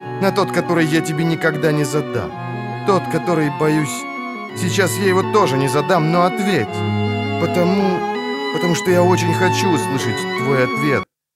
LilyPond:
<<
  \new Staff \with { instrumentName = "Violin" } { \time 3/4 \key fis \minor \tempo 4 = 82 gis''4 fis''4 d''4 | gis''4. a''8 cis'''4 | b''4 a''4 fis''4 | eis''4. gis''8 b''4 |
a''4. b''8 cis'''4 | }
  \new Staff \with { instrumentName = "Violin" } { \time 3/4 \key fis \minor fis'2. | eis'2. | fis'2. | gis'2. |
fis'2. | }
  \new Staff \with { instrumentName = "Viola" } { \clef bass \time 3/4 \key fis \minor d16 fis16 b16 d'16 b16 fis16 d16 fis16 b16 d'16 b16 fis16 | eis16 gis16 b16 cis'16 b16 gis16 eis16 gis16 b16 cis'16 b16 gis16 | cis16 fis16 a16 cis'16 a16 fis16 cis16 fis16 a16 cis'16 a16 fis16 | eis16 gis16 b16 cis'16 b16 gis16 eis16 gis16 b16 cis'16 b16 gis16 |
cis16 fis16 a16 cis'16 a16 fis16 cis16 fis16 a16 cis'16 a16 fis16 | }
  \new Staff \with { instrumentName = "Cello" } { \clef bass \time 3/4 \key fis \minor b,4 r2 | b,4 r2 | a,4 r2 | gis,4 r2 |
a,4 r2 | }
>>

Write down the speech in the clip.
на тот, который я тебе никогда не задам. Тот, который, боюсь, сейчас я его тоже не задам, но ответь. Потому потому что я очень хочу услышать твой ответ.